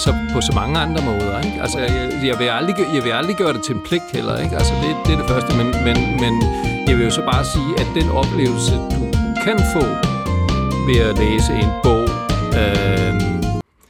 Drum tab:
CC |------------------------------|------------------------------|x-----------------------------|------------------------------|
HH |x--x--x--x--x--x--x--x--x--x--|------------------------------|x--x--x--x--x--x--x--x--x--x--|x--x--x--x--x--x--x--x--x--x--|
SD |------------o-----o-----o-----|------------------------o-----|------------o-----o-----------|------------o--o--o--o--------|
T2 |------------------------------|--------------------------o---|------------------------------|------------------------------|
FT |------------------------------|----------------------------o-|------------------------------|------------------------------|
BD |o-----o-----------------o-----|------------------------------|o-----o-----------------o-----|o-----o-----------------o-----|

CC |------------------------------|------------------------------|
HH |x--x--x--x--x--x--x--x--x--x--|x--x--x--x--x--x--x--x--x--x--|
SD |------------o-----o-----------|---------o--o-----o--o--------|
T2 |------------------------------|------------------------------|
FT |------------------------------|------------------------------|
BD |o-----o-----------------o-----|o--o--o--------o--------------|